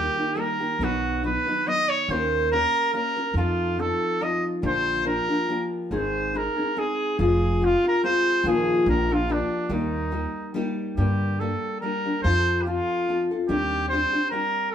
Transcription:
Already playing: D#3 G3 A#3 D#4 G4
0.17 A#3 D#4 G4
0.35 G3 A#3 D#4 G4
0.40 A#4
0.60 A#3 D#4 G4
0.79 B1 B2 D#3 F#3 B3 D#4 B4
0.84 F#4
1.23 F#3 B3 D#4 B4
1.46 F#3 B3 D#4 B4
1.66 F#3 B3 D#4 B4 D#5
1.89 C#5
2.08 D#2 D#3 A#3 C#4 G4 A#4 C5
2.52 A#3 C#4 G4 A#4
2.94 A#3 C#4 G4 A#4
3.16 C#4 G4 A#4
3.34 F2 F3 C4 D#4 F4 A4
3.79 F3 C4 D#4 A4
4.21 F3 C4 D#4 A4 D#5
4.62 A#1 A#2 D3 F3 A#3 D4 G4
4.66 C5
5.04 F3 A#3 D4 G4 A#4
5.28 F3 A#3 D4 G4
5.48 F3 A#3 D4 G4
5.91 G#1 G#2 D#3 G#3 C4 D#4 G#4 C5
6.34 G#3 C4 D#4 G#4 A#4
6.57 G#3 C4 D#4 G#4
6.76 G#3 C4 D#4 G#4
7.19 F1 F3 G#3 C4 F4 G#4
7.61 G#3 C4 F4 G4
7.84 C4 F4 G4
7.88 A#4
8.03 G#3 C4 F4 G4 C5
8.44 A#1 A#2 D#3 F3 A#3 F4 G#4
8.86 A#1 F3 A#3 D4 G4 A#4
9.10 F3 A#3 D4 F4 G4
9.28 F3 A#3 D4 G4
9.32 D4
9.69 D#2 D#3 G3 A#3 D#4 G4
9.74 D#4
10.11 G3 A#3 D#4 G4
10.54 G3 A#3 D#4 G4
10.97 G2 D3 G3 A#3 D4 G4
11.39 G3 A#3 D4 G4 A4
11.81 G3 A#3 D4 G4 A#4
12.05 G3 A#3 D4 G4
12.22 F2 F3 C4 F4 A4 C5
12.62 F4 G4
12.66 F3 C4 F4 A4
13.08 F3 C4 F4 A4
13.31 C4 F4 A4
13.48 D#2 D#3 G3 C4 D4 G4
13.89 G3 C4 D4 C5
13.93 G4
14.13 C4 D4 G4
14.30 G3 C4 D4 G4 A#4
14.72 A4

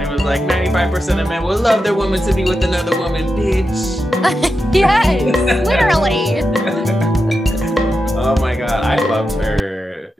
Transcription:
Already playing: D4 A4 E5 G5
0.04 D3, cabasa
0.18 C2 G3, kick, cross-stick, claves
0.34 D3, cabasa
0.49 D2 G2, cross-stick, cabasa
0.65 A2, cabasa
0.70 cabasa
0.77 G3, cabasa
0.81 cabasa
0.84 cabasa
0.88 cabasa
0.91 D3, cabasa
0.95 cabasa
1.10 C2 G3 A3, kick, cabasa
1.25 E3 E4, cabasa
1.34 C5
1.39 G1 G2
1.55 C2 A2, cabasa
1.61 B4
1.70 G3, cross-stick, cabasa
1.86 E3, cabasa
2.00 G1 G3
2.16 E3, cabasa
2.31 G2, kick, cabasa
2.46 A2, cabasa, claves
2.61 C2 E3, kick, claves
2.76 A2, cabasa
2.91 C3, cross-stick, cabasa
3.06 G1 C3, cross-stick, cabasa
3.18 C4, cabasa
3.28 cabasa
3.36 C2 A2
3.51 B1 F#2 B3, kick, cabasa
3.67 A2 F#4, cabasa
3.83 F#1 F#3, cabasa
3.97 B1 D3, cabasa
4.13 F#3, cross-stick, cabasa
4.28 D3, cabasa
4.43 F#1 F#2 D5, cabasa
4.58 A2, kick, cabasa
4.73 F#3, kick, cabasa
4.88 D3, cabasa
4.92 cabasa
4.94 cabasa
4.97 cabasa
5.00 cabasa
5.02 A1 F#3, kick, cabasa, claves
5.04 cabasa
5.19 D3, cabasa
5.34 B1 F#2, cross-stick, cabasa
5.49 A2, cabasa
5.65 F#3, cabasa
5.80 D3, cabasa
5.94 A1 G3 A3, kick, cabasa
6.04 E4
6.10 E3, cabasa
6.25 G2 A2, cabasa
6.40 A1 A2, cabasa
6.56 G3, cross-stick, cabasa
6.70 E3, cabasa
6.85 A2 G3 C5, cabasa
7.00 E3, cabasa
7.15 G2, kick, cabasa
7.31 A2, cabasa, claves
7.45 G1 G3, kick, cabasa, claves
7.57 cabasa
7.61 E3, cross-stick
7.67 cabasa
7.76 A1 G3, cross-stick
7.92 E3, cabasa
8.07 G2, cabasa
8.22 A2, cabasa
8.36 D2 G3 D4, kick, cabasa
8.52 D3, cabasa
8.64 D1 G3 A4
8.69 cabasa
8.74 G5
8.82 D2 D3 E5, cabasa
8.98 G2, cross-stick, cabasa
9.02 cross-stick
9.05 cross-stick
9.09 A2, cross-stick
9.14 cabasa
9.28 D1 G3, cabasa
9.43 D3, kick, cabasa

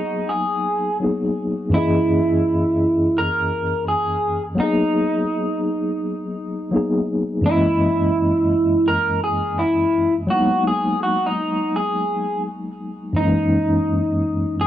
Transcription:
Already playing: F#3 A#3 B3 D#4 G#4
0.29 G#4
1.00 F#3 A#3 B3 D#4
1.04 G#4
1.69 F#2 E3 A#3
1.74 C#4 E4 G#4 D#5
3.18 A#4
3.88 G#4
4.55 F#3 A#3 B3
4.60 D#4 G#4
6.71 F#3 A#3 B3 D#4
6.76 G#4
7.42 F#2 E3 G#3
7.46 A#3 C#4 E4 D#5
8.88 A#4
9.24 G#4
9.59 E4
10.27 F#3 G#3 A#3 F#4
10.33 B3 D#4
10.68 G#4
11.03 F#4
11.26 D#4
11.76 G#4
13.13 F#2 E3 G#3 D#4
13.18 A#3 C#4 D#4
14.61 G#4

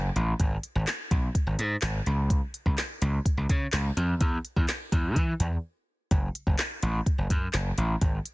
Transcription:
0.16 A1, closed hi-hat
0.40 G#1, kick, closed hi-hat
0.63 closed hi-hat
0.75 G#1
0.87 snare, clap, closed hi-hat
1.11 B1, kick, closed hi-hat
1.35 kick, closed hi-hat
1.47 G#1
1.59 G#2, closed hi-hat
1.82 G#1, snare, clap, closed hi-hat
2.06 C#2, closed hi-hat
2.30 kick, closed hi-hat
2.54 closed hi-hat
2.66 C#2, kick
2.78 snare, clap, closed hi-hat
3.02 C#2, closed hi-hat
3.26 kick, closed hi-hat
3.37 C#2
3.49 C#3, kick, closed hi-hat
3.73 C#2, snare, clap, closed hi-hat
3.97 F2, closed hi-hat
4.21 E2, kick, closed hi-hat
4.45 closed hi-hat
4.56 E2, kick
4.68 snare, clap, closed hi-hat
4.92 E2, kick, closed hi-hat
5.16 E3, kick, closed hi-hat
5.40 E2, closed hi-hat
6.11 F#1, kick, closed hi-hat
6.35 closed hi-hat
6.47 F#1, kick
6.59 snare, clap, closed hi-hat
6.83 A1, closed hi-hat
7.06 kick, closed hi-hat
7.18 F#1
7.30 F#2, kick, closed hi-hat
7.54 F#1, snare, clap, closed hi-hat
7.78 A1, closed hi-hat
8.01 G#1, kick, closed hi-hat
8.25 closed hi-hat

